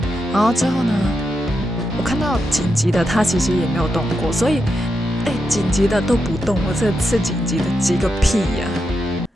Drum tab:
CC |----------------|x---------------|----------------|x---------------|
RD |b---b---b-------|----b---b---b---|b---b---b---b---|----b---b---b---|
SD |----o-----o-o---|----oo------o---|----o-------o---|----oo------o---|
T2 |--------------o-|----------------|----------------|----------------|
FT |---------------o|----------------|----------------|----------------|
BD |o------o--o-----|o------o--o--o--|o------o--o--o--|o------o--o--o--|